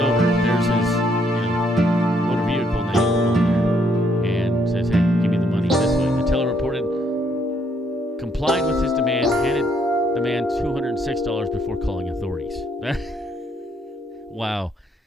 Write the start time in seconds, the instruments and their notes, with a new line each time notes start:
Already playing: nylon-string guitar A#2 D4, fm electric piano A#3 D4 F4 A4 D5, analog synth pad F4 A4 D5 A5
0.19 nylon-string guitar F3 A3 D4
1.77 nylon-string guitar F3 A3 D4
2.93 nylon-string guitar A#2 D4, fm electric piano A3 F4 G4 A4
2.98 fm electric piano A#3 D5
3.34 nylon-string guitar F3 A3 D4
4.92 nylon-string guitar F3 A3 D4
5.70 nylon-string guitar C3, fm electric piano C4 D#4 G4 A#4
5.74 fm electric piano D5
8.47 fm electric piano C4 E4 G4 A#4 E5
9.22 fm electric piano D4 F4
9.27 fm electric piano G4 A#4
9.32 fm electric piano F5